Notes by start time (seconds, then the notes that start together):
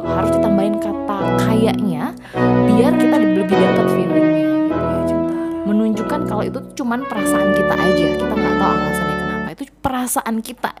0.03 E2 B2 E3 E4 B4 E5
0.89 C#4
1.19 B1 B2 E3 B3 B4 E5
2.34 B1 B2 F#3 B3 B4 D#5
2.92 D#4
3.37 D#4
3.50 F#1 B2 F#3 F#4 B4 D#5
4.10 D#4
4.70 E2 B2 G#3 E4 B4 E5
5.92 B1 B2 G#3 B4 E5
6.84 B3 B4
7.00 C#4 C#5
7.15 D2 D3 F#3 D4 D5
7.74 D3 F#3 D4 D5
8.20 B3 B4
8.34 D3 F#3 A3 A4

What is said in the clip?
Harus ditambahin kata kayaknya biar kita lebih dapat feelingnya gitu Ya, Jemtara. menunjukkan kalau itu cuman perasaan kita aja kita nggak tahu alasannya kenapa itu perasaan kita